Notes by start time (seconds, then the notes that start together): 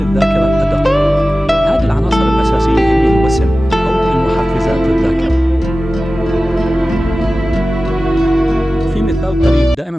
Already playing: G1 D3 G3 E4
0.21 E4 E5
0.52 D5
0.84 B4 D5
1.17 E4
1.47 E1 B4 E5
1.78 A1 A2 C3 A3 G4
2.11 G3 A4
2.43 E4
2.75 C4 G4
3.06 G3
3.38 C2 C4
3.70 F1 F3 E4 A4
4.02 A3
4.34 E4
4.66 C4
4.98 A3
5.29 C2 C4
5.61 F1 F3 A3 E4
5.94 A3
6.26 E4
6.57 C4
6.89 A3
7.20 G1 E4
7.52 F#1 F#2 A#3 F#4
7.85 E3
8.17 E4
8.48 A#3
8.81 E3
9.11 F#1 E4
9.43 B1 B2 D5